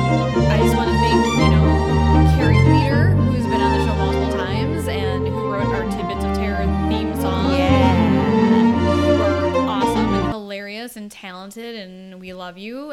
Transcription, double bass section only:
0, 0, Header, 1, 2, 480
1, 0, Start_track
1, 0, Key_signature, -2, "major"
1, 0, Tempo, 513699
1, 320, Time_signature, 2, 2, 24, 8
1, 3199, Tempo, 543478
1, 5119, Tempo, 520382
1, 7519, Tempo, 534283
1, 9427, End_track
2, 0, Start_track
2, 0, Title_t, "Double bass section"
2, 0, Program_c, 0, 48
2, 0, Note_on_c, 0, 36, 72
2, 265, Note_off_c, 0, 36, 0
2, 323, Note_on_c, 0, 38, 71
2, 749, Note_off_c, 0, 38, 0
2, 808, Note_on_c, 0, 38, 80
2, 1232, Note_off_c, 0, 38, 0
2, 1285, Note_on_c, 0, 39, 86
2, 1709, Note_off_c, 0, 39, 0
2, 1767, Note_on_c, 0, 39, 73
2, 2185, Note_off_c, 0, 39, 0
2, 2237, Note_on_c, 0, 29, 71
2, 2658, Note_off_c, 0, 29, 0
2, 2714, Note_on_c, 0, 31, 74
2, 3141, Note_off_c, 0, 31, 0
2, 3199, Note_on_c, 0, 39, 62
2, 4118, Note_off_c, 0, 39, 0
2, 4153, Note_on_c, 0, 29, 48
2, 4940, Note_off_c, 0, 29, 0
2, 5110, Note_on_c, 0, 34, 48
2, 5565, Note_off_c, 0, 34, 0
2, 5601, Note_on_c, 0, 38, 44
2, 6077, Note_on_c, 0, 39, 53
2, 6085, Note_off_c, 0, 38, 0
2, 6553, Note_on_c, 0, 40, 62
2, 6561, Note_off_c, 0, 39, 0
2, 7033, Note_off_c, 0, 40, 0
2, 7045, Note_on_c, 0, 41, 63
2, 7490, Note_off_c, 0, 41, 0
2, 7519, Note_on_c, 0, 43, 72
2, 7997, Note_off_c, 0, 43, 0
2, 8005, Note_on_c, 0, 41, 55
2, 8768, Note_off_c, 0, 41, 0
2, 8973, Note_on_c, 0, 34, 61
2, 9427, Note_off_c, 0, 34, 0
2, 9427, End_track
0, 0, End_of_file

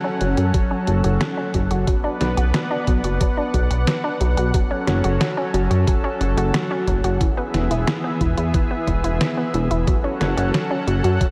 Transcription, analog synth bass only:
0, 0, Header, 1, 2, 480
1, 0, Start_track
1, 0, Key_signature, 3, "minor"
1, 0, Tempo, 666667
1, 1349, Time_signature, 4, 2, 24, 8
1, 8144, End_track
2, 0, Start_track
2, 0, Title_t, "Analog synth bass"
2, 0, Program_c, 0, 38
2, 149, Note_on_c, 0, 30, 85
2, 256, Note_off_c, 0, 30, 0
2, 270, Note_on_c, 0, 42, 78
2, 376, Note_off_c, 0, 42, 0
2, 630, Note_on_c, 0, 30, 95
2, 736, Note_off_c, 0, 30, 0
2, 750, Note_on_c, 0, 30, 86
2, 856, Note_off_c, 0, 30, 0
2, 1108, Note_on_c, 0, 30, 100
2, 1215, Note_off_c, 0, 30, 0
2, 1229, Note_on_c, 0, 30, 79
2, 1335, Note_off_c, 0, 30, 0
2, 1589, Note_on_c, 0, 35, 90
2, 1696, Note_off_c, 0, 35, 0
2, 1710, Note_on_c, 0, 35, 80
2, 1816, Note_off_c, 0, 35, 0
2, 2068, Note_on_c, 0, 35, 89
2, 2175, Note_off_c, 0, 35, 0
2, 2189, Note_on_c, 0, 30, 81
2, 2295, Note_off_c, 0, 30, 0
2, 2549, Note_on_c, 0, 35, 93
2, 2655, Note_off_c, 0, 35, 0
2, 2669, Note_on_c, 0, 35, 86
2, 2775, Note_off_c, 0, 35, 0
2, 3030, Note_on_c, 0, 35, 97
2, 3136, Note_off_c, 0, 35, 0
2, 3149, Note_on_c, 0, 35, 76
2, 3256, Note_off_c, 0, 35, 0
2, 3509, Note_on_c, 0, 30, 91
2, 3615, Note_off_c, 0, 30, 0
2, 3629, Note_on_c, 0, 30, 82
2, 3735, Note_off_c, 0, 30, 0
2, 3989, Note_on_c, 0, 30, 90
2, 4095, Note_off_c, 0, 30, 0
2, 4109, Note_on_c, 0, 42, 82
2, 4215, Note_off_c, 0, 42, 0
2, 4469, Note_on_c, 0, 30, 93
2, 4575, Note_off_c, 0, 30, 0
2, 4588, Note_on_c, 0, 30, 87
2, 4695, Note_off_c, 0, 30, 0
2, 4949, Note_on_c, 0, 30, 99
2, 5055, Note_off_c, 0, 30, 0
2, 5069, Note_on_c, 0, 30, 80
2, 5175, Note_off_c, 0, 30, 0
2, 5429, Note_on_c, 0, 28, 88
2, 5535, Note_off_c, 0, 28, 0
2, 5549, Note_on_c, 0, 28, 81
2, 5655, Note_off_c, 0, 28, 0
2, 5909, Note_on_c, 0, 28, 89
2, 6015, Note_off_c, 0, 28, 0
2, 6029, Note_on_c, 0, 40, 82
2, 6136, Note_off_c, 0, 40, 0
2, 6389, Note_on_c, 0, 28, 89
2, 6495, Note_off_c, 0, 28, 0
2, 6510, Note_on_c, 0, 28, 80
2, 6616, Note_off_c, 0, 28, 0
2, 6869, Note_on_c, 0, 28, 95
2, 6975, Note_off_c, 0, 28, 0
2, 6989, Note_on_c, 0, 28, 80
2, 7095, Note_off_c, 0, 28, 0
2, 7349, Note_on_c, 0, 30, 92
2, 7455, Note_off_c, 0, 30, 0
2, 7469, Note_on_c, 0, 30, 81
2, 7575, Note_off_c, 0, 30, 0
2, 7829, Note_on_c, 0, 30, 86
2, 7935, Note_off_c, 0, 30, 0
2, 7950, Note_on_c, 0, 42, 80
2, 8056, Note_off_c, 0, 42, 0
2, 8144, End_track
0, 0, End_of_file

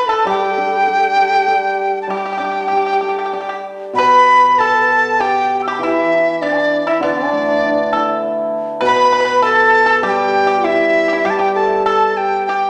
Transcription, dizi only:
0, 0, Header, 1, 2, 480
1, 0, Start_track
1, 0, Tempo, 614125
1, 1161, Time_signature, 4, 2, 24, 8
1, 4058, Tempo, 607287
1, 9986, End_track
2, 0, Start_track
2, 0, Title_t, "Dizi"
2, 0, Program_c, 0, 73
2, 63, Note_on_c, 0, 81, 84
2, 218, Note_off_c, 0, 81, 0
2, 227, Note_on_c, 0, 79, 100
2, 1560, Note_off_c, 0, 79, 0
2, 1579, Note_on_c, 0, 81, 51
2, 1641, Note_on_c, 0, 79, 79
2, 1653, Note_off_c, 0, 81, 0
2, 2854, Note_off_c, 0, 79, 0
2, 3090, Note_on_c, 0, 83, 104
2, 3584, Note_on_c, 0, 81, 88
2, 3596, Note_off_c, 0, 83, 0
2, 4068, Note_on_c, 0, 79, 93
2, 4080, Note_off_c, 0, 81, 0
2, 4374, Note_off_c, 0, 79, 0
2, 4378, Note_on_c, 0, 79, 35
2, 4401, Note_off_c, 0, 79, 0
2, 4406, Note_on_c, 0, 88, 36
2, 4440, Note_off_c, 0, 88, 0
2, 4445, Note_on_c, 0, 86, 44
2, 4461, Note_off_c, 0, 86, 0
2, 4463, Note_on_c, 0, 83, 46
2, 4488, Note_off_c, 0, 83, 0
2, 4493, Note_on_c, 0, 81, 51
2, 4509, Note_off_c, 0, 81, 0
2, 4514, Note_on_c, 0, 79, 51
2, 4540, Note_on_c, 0, 76, 87
2, 4552, Note_off_c, 0, 79, 0
2, 5027, Note_on_c, 0, 74, 81
2, 5039, Note_off_c, 0, 76, 0
2, 5403, Note_on_c, 0, 76, 76
2, 5415, Note_off_c, 0, 74, 0
2, 5503, Note_off_c, 0, 76, 0
2, 5508, Note_on_c, 0, 74, 76
2, 6422, Note_off_c, 0, 74, 0
2, 6953, Note_on_c, 0, 83, 112
2, 7385, Note_off_c, 0, 83, 0
2, 7420, Note_on_c, 0, 81, 105
2, 7861, Note_off_c, 0, 81, 0
2, 7915, Note_on_c, 0, 79, 103
2, 8366, Note_on_c, 0, 76, 93
2, 8378, Note_off_c, 0, 79, 0
2, 8857, Note_on_c, 0, 79, 82
2, 8868, Note_off_c, 0, 76, 0
2, 8887, Note_on_c, 0, 81, 76
2, 8899, Note_off_c, 0, 79, 0
2, 8959, Note_on_c, 0, 79, 89
2, 8970, Note_off_c, 0, 81, 0
2, 9080, Note_off_c, 0, 79, 0
2, 9084, Note_on_c, 0, 81, 83
2, 9308, Note_off_c, 0, 81, 0
2, 9325, Note_on_c, 0, 81, 83
2, 9574, Note_on_c, 0, 79, 82
2, 9586, Note_off_c, 0, 81, 0
2, 9801, Note_off_c, 0, 79, 0
2, 9806, Note_on_c, 0, 79, 77
2, 9986, Note_off_c, 0, 79, 0
2, 9986, End_track
0, 0, End_of_file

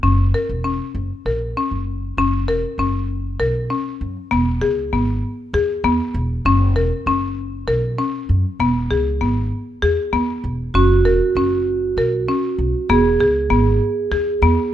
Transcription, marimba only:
0, 0, Header, 1, 2, 480
1, 0, Start_track
1, 0, Tempo, 612245
1, 27, Time_signature, 7, 3, 24, 8
1, 11548, End_track
2, 0, Start_track
2, 0, Title_t, "Marimba"
2, 0, Program_c, 0, 12
2, 24, Note_on_c, 0, 61, 73
2, 147, Note_off_c, 0, 61, 0
2, 269, Note_on_c, 0, 70, 62
2, 390, Note_off_c, 0, 70, 0
2, 504, Note_on_c, 0, 61, 62
2, 748, Note_off_c, 0, 61, 0
2, 988, Note_on_c, 0, 70, 61
2, 1109, Note_off_c, 0, 70, 0
2, 1232, Note_on_c, 0, 61, 64
2, 1474, Note_off_c, 0, 61, 0
2, 1712, Note_on_c, 0, 61, 82
2, 1833, Note_off_c, 0, 61, 0
2, 1946, Note_on_c, 0, 70, 66
2, 2068, Note_off_c, 0, 70, 0
2, 2189, Note_on_c, 0, 61, 68
2, 2431, Note_off_c, 0, 61, 0
2, 2663, Note_on_c, 0, 70, 63
2, 2785, Note_off_c, 0, 70, 0
2, 2903, Note_on_c, 0, 61, 67
2, 3147, Note_off_c, 0, 61, 0
2, 3380, Note_on_c, 0, 59, 79
2, 3503, Note_off_c, 0, 59, 0
2, 3618, Note_on_c, 0, 68, 71
2, 3742, Note_off_c, 0, 68, 0
2, 3863, Note_on_c, 0, 59, 67
2, 4107, Note_off_c, 0, 59, 0
2, 4344, Note_on_c, 0, 68, 75
2, 4466, Note_off_c, 0, 68, 0
2, 4581, Note_on_c, 0, 59, 79
2, 4825, Note_off_c, 0, 59, 0
2, 5064, Note_on_c, 0, 61, 92
2, 5186, Note_off_c, 0, 61, 0
2, 5299, Note_on_c, 0, 70, 64
2, 5422, Note_off_c, 0, 70, 0
2, 5542, Note_on_c, 0, 61, 75
2, 5786, Note_off_c, 0, 61, 0
2, 6018, Note_on_c, 0, 70, 70
2, 6141, Note_off_c, 0, 70, 0
2, 6260, Note_on_c, 0, 61, 69
2, 6504, Note_off_c, 0, 61, 0
2, 6744, Note_on_c, 0, 59, 76
2, 6866, Note_off_c, 0, 59, 0
2, 6982, Note_on_c, 0, 68, 66
2, 7104, Note_off_c, 0, 68, 0
2, 7222, Note_on_c, 0, 59, 65
2, 7465, Note_off_c, 0, 59, 0
2, 7702, Note_on_c, 0, 68, 70
2, 7824, Note_off_c, 0, 68, 0
2, 7941, Note_on_c, 0, 59, 71
2, 8185, Note_off_c, 0, 59, 0
2, 8429, Note_on_c, 0, 61, 78
2, 8549, Note_off_c, 0, 61, 0
2, 8665, Note_on_c, 0, 70, 67
2, 8787, Note_off_c, 0, 70, 0
2, 8910, Note_on_c, 0, 61, 73
2, 9152, Note_off_c, 0, 61, 0
2, 9391, Note_on_c, 0, 70, 66
2, 9511, Note_off_c, 0, 70, 0
2, 9632, Note_on_c, 0, 61, 75
2, 9873, Note_off_c, 0, 61, 0
2, 10112, Note_on_c, 0, 59, 87
2, 10232, Note_off_c, 0, 59, 0
2, 10353, Note_on_c, 0, 68, 66
2, 10473, Note_off_c, 0, 68, 0
2, 10586, Note_on_c, 0, 59, 73
2, 10829, Note_off_c, 0, 59, 0
2, 11067, Note_on_c, 0, 68, 70
2, 11188, Note_off_c, 0, 68, 0
2, 11310, Note_on_c, 0, 59, 74
2, 11548, Note_off_c, 0, 59, 0
2, 11548, End_track
0, 0, End_of_file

